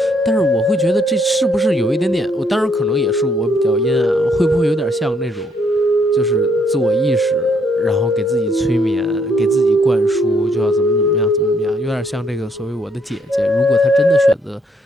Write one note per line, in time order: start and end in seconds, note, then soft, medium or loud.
0.00 0.81 C#5 soft
0.79 1.74 C5 soft
1.72 2.59 F4 soft
2.57 3.43 G#4 soft
3.44 3.86 G4 soft
3.84 5.13 A#4 soft
5.56 6.38 G#4 soft
6.37 6.79 A#4 soft
6.79 7.66 C5 soft
7.64 8.50 A#4 soft
8.48 9.32 E4 medium
9.31 10.12 G4 soft
10.13 10.56 F4 soft
10.54 11.73 G#4 medium
13.30 14.33 C#5 medium